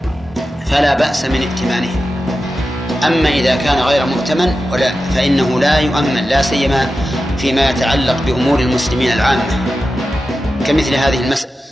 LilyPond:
<<
  \new Staff \with { instrumentName = "Distorted electric guitar" } { \clef bass \time 4/4 \key fis \mixolydian \tempo 4 = 190 r1 | <fis, cis fis>2.~ <fis, cis fis>8 <fis, cis fis>8 | <b, fis b>2.~ <b, fis b>8 <fis, cis fis>8~ | <fis, cis fis>2. <fis, cis fis>8 <fis, cis fis>8~ |
<fis, cis fis>2. <fis, cis fis>8 r8 | <fis, cis fis>8 <fis, cis>8 <fis, cis>8 <fis, cis fis>8 <fis, cis>8 <fis, cis fis>8 <fis, cis>8 <fis, cis>8 | <e, b, e>8 <e, b,>8 <e, b,>8 <e, b, e>8 <e, b,>8 <e, b, e>8 <e, b,>8 <b, fis b>8 | <b, fis b>8 <b, fis>8 <b, fis>8 <b, fis b>8 <b, fis>8 <b, fis b>8 <b, fis>8 <cis gis cis'>8 |
<cis gis cis'>8 <cis gis>8 <cis gis>8 <cis gis cis'>8 <cis gis>8 <cis gis cis'>8 <cis gis>8 <cis gis>8 | }
  \new Staff \with { instrumentName = "Overdriven electric guitar" } { \clef bass \time 4/4 \key fis \mixolydian r1 | <fis, cis fis>2.~ <fis, cis fis>8 <fis, cis fis>8 | <b, fis b>2.~ <b, fis b>8 <fis, cis fis>8~ | <fis, cis fis>2. <fis, cis fis>8 <fis, cis fis>8~ |
<fis, cis fis>2. <fis, cis fis>8 r8 | <fis, cis fis>8 <fis, cis>8 <fis, cis>8 <fis, cis fis>8 <fis, cis>8 <fis, cis fis>8 <fis, cis>8 <fis, cis>8 | <e, b, e>8 <e, b,>8 <e, b,>8 <e, b, e>8 <e, b,>8 <e, b, e>8 <e, b,>8 <b, fis b>8 | <b, fis b>8 <b, fis>8 <b, fis>8 <b, fis b>8 <b, fis>8 <b, fis b>8 <b, fis>8 <cis gis cis'>8 |
<cis gis cis'>8 <cis gis>8 <cis gis>8 <cis gis cis'>8 <cis gis>8 <cis gis cis'>8 <cis gis>8 <cis gis>8 | }
  \new Staff \with { instrumentName = "Overdriven electric guitar" } { \clef bass \time 4/4 \key fis \mixolydian r1 | <fis, cis fis>1 | <b, fis b>2.~ <b, fis b>8 <fis, cis fis>8~ | <fis, cis fis>2.~ <fis, cis fis>8 <fis, cis fis>8~ |
<fis, cis fis>2.~ <fis, cis fis>8 r8 | <fis, cis fis>2~ <fis, cis fis>8 <fis, cis fis>8 <fis, cis fis>4 | <e, b, e>2~ <e, b, e>8 <e, b, e>8 <e, b, e>8 <b, fis b>8~ | <b, fis b>2 <b, fis b>8 <b, fis b>4 <cis gis cis'>8~ |
<cis gis cis'>2 <cis gis cis'>8 <cis gis cis'>4 r8 | }
  \new Staff \with { instrumentName = "Picked electric bass" } { \clef bass \time 4/4 \key fis \mixolydian e,,4 e,,8 e,,8 e,,8 e,,8 e,,8 e,,8 | fis,,8 fis,,8 fis,,4 fis,,8 fis,,8 b,,8 fis,,8 | b,,4 b,,8 b,,8 b,,8 b,,8 gis,,8 fis,,8 | fis,,8 fis,,8 fis,,4 fis,,8 fis,,8 b,,8 fis,,8 |
fis,,4 fis,,8 fis,,8 fis,,8 fis,,8 fis,,8 fis,,8 | fis,,8 cis,8 e,8 fis,,8 e,4 fis,,8 fis,,8 | e,,8 b,,8 cis,8 e,,8 cis,4 e,,8 b,,8 | b,,8 fis,8 gis,8 b,,8 gis,4 b,,8 cis,8 |
cis,8 gis,8 b,8 cis,8 b,4 cis,8 cis,8 | }
  \new DrumStaff \with { instrumentName = "Drums" } \drummode { \time 4/4 <hho bd>4 <hho sn>4 <hho bd>4 <hho sn>8 sn8 | <cymc bd>4 <hho sn>4 <hho bd>4 <hho sn>4 | <hho bd>4 <hho sn>4 <hho bd>4 <hho sn>8 bd8 | cymc4 <hho sn>4 <hho bd>4 <hho sn>4 |
<hho bd>4 <hho sn>4 <hho bd>4 <hho sn>8 sn8 | <cymc bd>8 sn8 <cymc bd>8 sn8 <cymc bd>8 sn8 <cymc bd>8 sn8 | <cymc bd>8 sn8 <cymc bd>8 sn8 <cymc bd>8 sn8 <cymc bd>8 sn8 | <cymc bd>8 sn8 <cymc bd>8 sn8 <cymc bd>8 sn8 <cymc bd>8 sn8 |
<cymc bd>8 sn8 <cymc bd>8 sn8 <cymc bd>8 sn8 <bd sn>8 sn8 | }
>>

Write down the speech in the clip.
فلا بأس من ائتمانه. أما إذا كان غير مؤتمن ولا فإنه لا يؤمن لا سيما فيما يتعلق بأمور المسلمين العامة. كمثل هذه المسألة